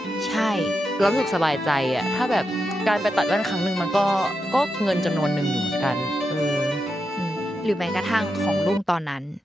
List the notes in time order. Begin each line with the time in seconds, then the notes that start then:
0.03 G3 B3 D4 G4 B4
0.21 B3 D4 G4
0.33 G3 D5 E5
0.38 B3 D4 G4 D5
0.51 G3 B3 D4 G4 D5
0.70 G3 B3 D4 G4
0.85 B3 D4 G4 B4
1.00 A2 E3 A3 C4 E4 A4
1.18 A3 C4 E4 G4
1.33 E3 A3 C4 F#4
1.38 E4
1.47 A3 C4 E4
1.51 A2 E3 E4
1.67 E3 A3 C4 E4
1.82 A3 E4 A4
1.86 C4
1.96 B2 F#3 A3 B3 D4 A4
2.15 A3 B3 D4 G4
2.30 F#3 A3 B3 F#4
2.34 D4
2.46 B2 F#3 A3 B3 D4 F#4
2.60 F#4
2.64 F#3 A3 B3 D4 G4
2.71 F#4
2.79 A3 B3 D4 A4
2.94 D2 A2 D3 A3 D4 F#4 C5
3.12 D3 A3 D4 F#4 D5
3.28 D3 A3 D4 E5
3.33 F#4
3.44 D2 A2 D3 A3 D4 F#4 F#5
3.61 D3 A3 D4 F#4
3.76 A3 D4 F#4 C5
3.81 D3
3.92 C3 E3 G3 C4 G4 C5
4.06 G4 C5
4.12 G3 C4 C5
4.17 C5
4.25 E3 G3 C4 E5
4.29 G4
4.41 C3 E3 G3 C4 G4 E5
4.59 E3 G3 C4 G4
4.74 C4 G4 C5
4.78 G3
4.90 D2 D3 F#3 B3 D4 F#4 D5
5.07 F#3 B3 D4 F#4 E5
5.23 F#3 B3 D4 F#4 F#5
5.39 D2 D3 F#3 B3 D4 F#4 F#5
5.56 F#3 B3 D4 F#4
5.71 F#3 B3 D4 F#4 D5
5.87 D2 A2 D3 A3 D4 F#4 C5
6.05 D3 A3 D4 F#4
6.20 D3 A3 D4 F#4 D5
6.36 D2 A2 D3 A3 D4 F#4 D5
6.54 D3 A3 D4 F#4 C5
6.69 D3 A3 D4 F#4 B4
6.86 A2 E3 A3 C4 E4 A4
7.04 A3 C4 E4
7.20 E3 A3 C4 E4
7.36 A2 E3 A3 C4 E4
7.53 E3 A3 C4 E4
7.69 A3 C4 E4
7.85 G2 G3 B3 D4 G4 B4
8.03 B3 D4 G4 C5
8.18 G3 B3 D4 G4 D5
8.34 G3 B3 D4 G4 D5
8.52 G3 B3 D4 G4
8.68 B3 D4 G4 B4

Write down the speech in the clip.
ใช่เรารู้สึกสบายใจอะถ้าแบบการไปตัดแว่นครั้งหนึ่งมันก็ก็เงินจำนวนหนึ่งอยู่เหมือนกันเอออืมหรือแม้กระทั่งของลุงตอนนั้น